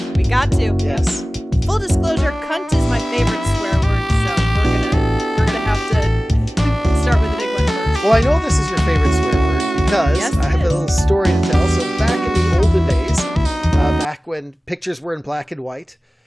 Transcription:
Already playing: A#3 C#4 E4 F#4
0.15 F#1, kick
0.24 G#1, closed hi-hat
0.42 G1, closed hi-hat
0.51 F#1 A#3 C#4 E4 F#4, kick, closed hi-hat
0.79 closed hi-hat
0.98 kick, closed hi-hat
1.07 snare, clap, closed hi-hat
1.34 muted fingered electric bass stroke, closed hi-hat
1.52 A#1, kick, closed hi-hat
1.62 F#1, closed hi-hat
1.89 F#2 A#3 C#4 E4 F#4, kick, closed hi-hat
2.07 closed hi-hat
2.17 D4, kick, snare
2.69 B3 D4 D#4 E4, kick, closed hi-hat, crash
2.73 A1 E4 G4
3.00 closed hi-hat
3.18 A1, closed hi-hat
3.27 snare, clap, closed hi-hat
3.46 G1
3.55 open hi-hat
3.73 A1, kick, closed hi-hat
3.82 A1 G4, kick, closed hi-hat
4.10 A2, kick, closed hi-hat
4.28 closed hi-hat
4.37 A1, snare, clap, closed hi-hat
4.56 kick
4.64 A#1 B3 D4 E4 F#4, open hi-hat
4.83 closed hi-hat
4.92 A1 B3 D4 E4 G4 A4, kick, closed hi-hat
5.20 closed hi-hat
5.38 A1, kick, closed hi-hat
5.47 G4, snare, clap, closed hi-hat
5.66 G1
5.75 open hi-hat
5.92 A1 A4, kick, closed hi-hat
6.02 A1, closed hi-hat
6.30 A2, kick, closed hi-hat
6.47 closed hi-hat
6.57 A1 D4, snare, clap, closed hi-hat
6.84 D2 A3 C#4 E4 F#4, kick, open hi-hat
7.03 closed hi-hat
7.12 E4, kick, closed hi-hat
7.40 B4, closed hi-hat
7.58 D2, closed hi-hat
7.67 A4, snare, clap, closed hi-hat
7.86 D2
7.95 G4, open hi-hat
8.13 C#2, kick, closed hi-hat
8.22 D2 F#4, kick, closed hi-hat
8.50 D3, kick, closed hi-hat
8.68 closed hi-hat
8.77 D2, snare, clap, closed hi-hat
8.96 kick
9.04 D#2 A3 C#4 E4 F#4, open hi-hat
9.23 closed hi-hat
9.32 D2 A3 C#4 E4 F#4, kick, closed hi-hat
9.60 closed hi-hat, tambourine
9.78 D2, kick, closed hi-hat
9.87 snare, clap, closed hi-hat, tambourine
10.06 C#2
10.15 open hi-hat, tambourine
10.33 D2, kick, closed hi-hat
10.43 D2, kick, closed hi-hat
10.61 kick
10.70 D3 D5, closed hi-hat
10.88 F#5, kick, closed hi-hat
10.98 D2 A5, kick, closed hi-hat
11.25 F2 A3 C#4 E4 F#4 B5, snare, open hi-hat
11.43 snare, closed hi-hat
11.52 E2 G3 B3 D4 F#4 G4, kick, closed hi-hat, crash
11.80 G4, closed hi-hat, tambourine
11.98 D2, closed hi-hat
12.07 G3 B3 D4 F#4, snare, clap, closed hi-hat, tambourine
12.27 muted fingered electric bass stroke
12.35 E2, open hi-hat, tambourine
12.53 kick, closed hi-hat
12.59 E2 D#4, kick, closed hi-hat, tambourine
12.64 E4
12.90 kick, closed hi-hat, tambourine
13.08 D2, closed hi-hat
13.18 D4, snare, clap, closed hi-hat, tambourine
13.36 D2 E4, kick
13.45 D#4, open hi-hat, tambourine
13.63 E2, closed hi-hat
13.72 D#2 A3 C#4 D#4 F4, kick, closed hi-hat
13.80 F#4
14.01 closed hi-hat, tambourine

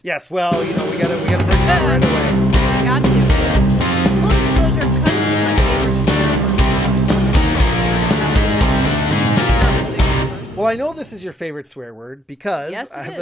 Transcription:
0.52 snare
0.77 snare
1.03 snare
1.28 mid tom
1.40 mid tom
1.51 C2 C3 G3 C4 D#4 G4 C5, kick, closed hi-hat
1.78 C2 C3 G3, closed hi-hat
1.91 closed hi-hat
2.02 D2 D3 A3 D4, snare, closed hi-hat
2.29 C2 C3 G3, closed hi-hat
2.53 C2 C3 G3 C4, kick, closed hi-hat
2.79 C2 C3 G3, closed hi-hat
2.93 closed hi-hat
3.04 C2 C3 G3, snare, closed hi-hat
3.29 D#2 D#3 A#3 D#4, kick, closed hi-hat
3.54 C2 C3 G3, kick, closed hi-hat
3.80 F2 F3 C4 F4, closed hi-hat
4.05 C2 C3 G3, snare, closed hi-hat
4.30 C2 C3 G3 C4, kick, closed hi-hat
4.56 C2 C3 G3, kick, closed hi-hat
4.81 C2 C3 G3, closed hi-hat
4.94 closed hi-hat
5.06 G#2 G#3 D#4 G#4 D#5, snare, closed hi-hat
5.32 closed hi-hat
5.57 C2 C3 G3 C4 D#4 G4 C5, kick, closed hi-hat
5.83 C2 C3 G3, closed hi-hat
5.96 closed hi-hat
6.07 D2 D3 A3 D4, snare, closed hi-hat
6.33 C2 C3 G3, closed hi-hat
6.47 snare
6.58 C2 C3 G3 C4, kick, closed hi-hat
6.84 C2 C3 G3, closed hi-hat
6.97 closed hi-hat
7.08 C2 C3 G3, snare, closed hi-hat
7.33 D#2 D#3 A#3 D#4, kick, closed hi-hat
7.59 A#1 A#2 F3 A#3 F4 A#4 F5, kick, closed hi-hat
7.86 closed hi-hat
8.10 D2 D3 A3 D4 D#4 G4 C5 D#5, snare, closed hi-hat
8.35 G#2 G#3 D#4 G#4, kick, closed hi-hat
8.59 C2 C3 G3 C4, kick, closed hi-hat
8.85 D2 D3 A3 D4, closed hi-hat
8.98 closed hi-hat
9.11 G#2 G#3 D#4 G#4, high tom
9.25 mid tom
9.37 A#2 A#3 F4 A#4, snare
9.49 kick
9.61 C2 C3 G3 C4 D#4 G4 C5 D#5, kick, snare
9.99 C2 C3 G3 C4 D#4, kick, crash

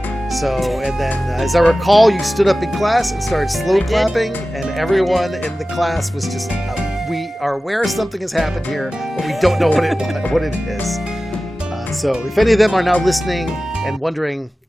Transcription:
Already playing: G#1 F4
0.04 G#3 C4 F4 G#5, high bongo, high conga, claves, maracas
0.30 C4 G5, high bongo, high conga, maracas
0.57 high bongo, high conga, claves, maracas
0.84 F1 C4 G#4 G#5, high conga, maracas
1.11 muted steel-string acoustic guitar stroke, high bongo, high conga, maracas
1.38 F3 G#3 C4 F4 C5 A#5, high bongo, high conga, maracas
1.65 D2 F3 G#3 C4 F4, high bongo, low bongo, high conga, claves, maracas
1.92 F3 G#3 C4 F4 G#4 G#5, high bongo, high conga, maracas
2.19 D3 G#3 C4 D4 F4, high bongo, high conga, maracas
2.46 C4 G#5, high bongo, high conga, claves, maracas
2.73 F4, high bongo, high conga, maracas
2.99 G1 B3 G4 G5, maracas
3.26 muted steel-string acoustic guitar stroke, high bongo, high conga, low conga, claves, maracas
3.53 B1 F3 B3 F4 D5, high bongo, high conga, low conga, maracas
3.80 C2 G3 B3, high bongo, low bongo, high conga, maracas
4.06 G3 B3 F4 C5 D#5, high conga, maracas
4.34 C3 D#3 G3 C4 G4, high bongo, high conga, claves, maracas
4.61 C4 D#4 F5, high bongo, high conga, maracas
4.88 high bongo, high conga, claves, maracas
5.15 F2 G3 C5 D#5, high conga, maracas
5.42 A3 F5, muted steel-string acoustic guitar stroke, high bongo, high conga, maracas
5.69 D#3 A3 C4 F4 F5, high bongo, high conga, maracas
5.95 G2 D#3 A3 C4 F4, high bongo, low bongo, high conga, claves, maracas
6.23 D#3 A3 B3 C4 F4 G4 F5, high bongo, high conga, maracas
6.49 G1 G3 B3 D4 F4 G4, high bongo, high conga, claves, maracas
6.77 G1 G3 B3 D4 F4 G4, high bongo, high conga, claves, maracas
7.83 G1 G3 B3 D4 F4 G4, high bongo, high conga, claves, maracas
8.37 G1 F3 G3 B3 D4 F4 G4 D5, high bongo, high conga, claves, maracas
8.64 C3 D#3 G3 A#3 C4 G4 D#5, high bongo, high conga, claves, maracas
8.92 A#3 G4 G5, high bongo, high conga, maracas
9.18 D#3 A#3 C4 G4 C5, high bongo, high conga, claves, maracas
9.44 G2 A#3 G4 G5, high conga, maracas
9.72 muted steel-string acoustic guitar stroke, high bongo, high conga, maracas
9.99 D#3 G3 A#3 C4 G4 D#5, high bongo, high conga, maracas
10.25 A#1 D#3 A#3 C4 G4, high bongo, low bongo, high conga, claves, maracas
10.53 D#3 G#3 A#3 C4 F4 G4 F5, high bongo, high conga, maracas
10.79 F3 G#3 D4 F4, high bongo, high conga, maracas
11.06 G#4, high bongo, high conga, claves, maracas
11.33 F3 G#3 D4 F4, high bongo, high conga, maracas
11.59 F2 D4, maracas
11.86 muted steel-string acoustic guitar stroke, high bongo, high conga, low conga, claves, maracas
12.13 D2 G#3 D4 F4, high bongo, high conga, maracas
12.40 C2 F3 G#3 D4 F4, high bongo, low bongo, high conga, maracas
12.67 G#3 A#3 D4 F4 C5 G5, high conga, maracas
12.94 C3 D#3 A#3 C4 G4, high bongo, high conga, claves, maracas
13.21 G4, high bongo, high conga, maracas
13.47 D#3 A#3 C4 D#4 G4 C5 A#5, high bongo, high conga, claves, maracas
13.74 G2 G4, high conga, maracas

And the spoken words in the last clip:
So, and then uh, as I recall, you stood up in class and started slow did. clapping, and everyone in the class was just, uh, we are aware something has happened here, but we don't know what it what, it is. Uh, so, if any of them are now listening and wondering,